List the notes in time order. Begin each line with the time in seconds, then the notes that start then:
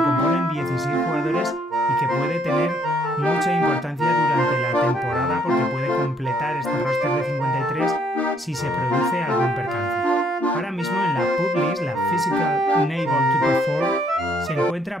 Already playing: E4
0.04 D4
0.14 G3 C4 E4
0.54 F2 F4
0.91 A3 C4 F4
1.13 D4
1.22 E4
1.32 A3 C4 F4
1.70 A#2 A#4
2.08 A#3 C4 F4 C5
2.47 A#3 C4 F4 D5
2.67 C5
2.83 D#3 A#4
3.04 A4
3.22 A#3 D#4 G4
3.60 A#3 D#4 G4
3.99 A#2 A#4
4.33 A#3 D4 F4
4.38 C5
4.72 A#3 D4 F4 D5
4.94 G4
5.08 F2 A4
5.29 A#4
5.48 A3 C4 F4 C5
5.87 A3 C4 F4
6.25 A#2 A#4
6.63 A#3 D4 F4 C5
6.85 C5
7.01 A#3 D4 F4 D5
7.20 C5
7.40 D#3 A#4
7.59 A4
7.79 A#3 D#4 G4
8.15 A#3 D#4 G4
8.53 F2 A#4
8.91 A#3 C4 F4 C5
9.00 A#4
9.27 A3 C4 F4 A4
9.38 G4
9.65 A#2 F4
10.03 A#3 D4 F4
10.41 A#3 D4 F4
10.79 A#2 A#4
11.16 A#3 C4 F4 C5
11.54 A#3 C4 F4 D5
11.77 C5
11.93 G2 A#4
12.30 A#3 D4 G4
12.67 A#3 D4 G4
12.96 C5
13.05 C3 A#4
13.41 C4 E4 G4 C5
13.80 C4 E4 G4 D5
14.08 E5
14.17 F2 F5
14.47 D#5
14.55 C4 F4 A4 D5